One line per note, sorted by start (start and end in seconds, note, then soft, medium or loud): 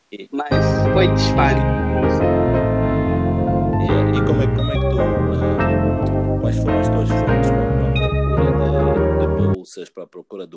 0.50 0.73 G#1 loud
0.50 1.15 G#2 medium
0.50 3.87 D#3 medium
0.50 2.19 G#3 medium
0.50 2.18 C4 medium
0.50 0.78 C4 medium
0.50 3.86 C4 medium
0.50 3.86 D#4 medium
0.50 0.78 G4 medium
0.50 0.79 G#4 medium
0.50 0.79 D#5 medium
0.50 2.19 G5 medium
0.76 0.91 G1 medium
0.84 1.46 C4 medium
0.84 1.46 G4 medium
0.84 1.46 G#4 medium
0.84 1.46 C5 medium
0.93 1.30 G#1 medium
1.35 1.72 C2 medium
1.78 2.00 D#1 medium
2.02 2.18 E1 medium
2.02 2.15 C4 medium
2.02 2.16 G4 medium
2.02 2.16 G#4 medium
2.02 2.16 A#4 medium
2.19 2.42 F1 medium
2.19 3.88 A3 medium
2.19 2.47 C4 medium
2.19 3.88 C4 medium
2.19 2.47 F4 medium
2.19 3.88 F4 medium
2.19 2.47 A4 medium
2.19 2.48 D#5 medium
2.46 2.61 A#1 medium
2.53 3.15 C4 medium
2.53 3.15 F4 medium
2.53 3.15 A4 medium
2.53 3.15 D#5 medium
2.63 2.84 A1 medium
2.88 3.03 G1 medium
3.05 3.41 F1 medium
3.47 3.69 F#1 medium
3.47 3.71 F5 medium
3.73 3.87 G1 medium
3.73 4.13 A5 medium
3.89 4.25 G#1 loud
3.89 4.53 G#2 medium
3.89 4.54 G#3 medium
3.89 4.54 D#4 medium
3.89 4.54 G4 medium
3.89 4.55 C5 medium
4.15 4.41 C3 soft
4.15 4.41 G3 soft
4.15 4.42 A#3 medium
4.31 4.68 A#1 medium
4.59 4.75 D#5 medium
4.74 4.95 C2 medium
4.74 4.99 G4 medium
4.74 5.01 C#5 medium
4.98 5.14 G#1 medium
4.98 5.27 G#3 medium
4.98 5.28 D#4 medium
4.98 5.55 D#4 medium
4.98 5.28 G4 medium
4.98 5.55 G4 medium
4.98 5.28 C5 medium
4.98 5.39 C5 medium
5.16 5.52 E1 medium
5.16 5.39 C3 soft
5.16 5.39 G3 soft
5.16 5.40 A#3 soft
5.41 5.54 G#3 medium
5.41 5.54 D#4 medium
5.41 5.54 G4 medium
5.41 5.54 C5 medium
5.58 5.94 F1 medium
5.58 5.89 D#3 soft
5.58 5.90 G3 soft
5.58 6.23 A3 medium
5.58 5.90 A3 medium
5.58 6.01 C4 medium
5.58 6.23 D#4 medium
5.58 6.01 D#4 medium
5.58 6.23 F4 medium
5.58 6.03 A4 medium
5.58 6.24 C5 medium
6.01 6.37 G1 medium
6.01 6.82 C4 soft
6.01 6.82 D#4 soft
6.01 6.41 G4 medium
6.43 6.65 A1 medium
6.67 6.96 A3 medium
6.67 6.96 D#4 medium
6.67 6.97 F4 medium
6.67 6.97 C5 medium
6.85 7.21 A1 loud
7.10 7.23 A3 medium
7.10 7.23 D#4 medium
7.10 7.23 F4 medium
7.10 7.23 C5 medium
7.27 7.63 A#1 medium
7.27 7.91 A#2 medium
7.27 7.58 C#3 medium
7.27 7.92 G#3 medium
7.27 7.59 G#3 soft
7.27 7.34 C4 medium
7.27 7.59 C4 medium
7.27 7.93 F4 medium
7.27 7.93 A#4 medium
7.33 7.95 C#4 medium
7.70 8.06 C2 medium
7.96 8.37 G#4 medium
7.96 8.39 D#5 loud
8.12 8.34 C#2 medium
8.37 8.52 D#2 medium
8.37 8.53 C#3 soft
8.37 8.66 G#3 medium
8.37 8.53 G#3 soft
8.37 8.53 C4 medium
8.37 8.66 C#4 medium
8.37 8.66 F4 medium
8.37 8.93 F4 medium
8.37 8.93 G#4 medium
8.37 8.66 A#4 medium
8.37 8.81 C#5 loud
8.54 8.90 D2 medium
8.78 8.91 G#3 medium
8.78 8.92 C#4 medium
8.78 8.92 F4 medium
8.78 9.55 G4 medium
8.78 8.92 G#4 medium
8.78 9.55 A#4 medium
8.78 9.55 C#5 medium
8.95 9.33 D#2 medium
8.95 9.55 D#3 medium
8.95 9.28 F3 soft
8.95 9.55 G3 medium
8.95 9.28 G3 soft
8.95 9.55 C#4 medium
8.95 9.28 C#4 medium
8.95 9.55 D#4 medium
8.95 9.55 A#4 medium
9.39 9.55 G2 medium